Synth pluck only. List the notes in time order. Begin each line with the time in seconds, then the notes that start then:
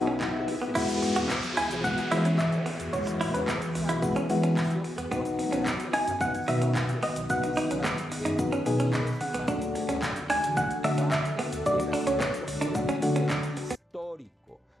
1.57 G#5
1.84 F#5
2.11 E5
2.38 E5
2.93 C#5
3.34 B4
5.94 G#5
6.21 F#5
6.49 E5
7.03 D#5
7.30 F#5
10.30 G#5
10.57 F#5
10.84 E5
11.12 E5
11.66 D5
12.07 C#5